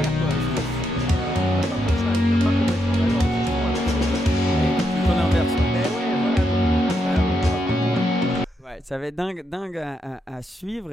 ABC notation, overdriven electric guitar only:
X:1
M:4/4
L:1/8
Q:1/4=114
K:F#mix
V:1 name="Overdriven electric guitar"
D, B, D, B, F C B, A, | A, C A, A, F C A, C | [A,CF]2 [A,CF] [CF]2 [CF] [A,CF]2 | [A,CF]2 [A,CF] [CF]2 [CF] [A,CF]2 |]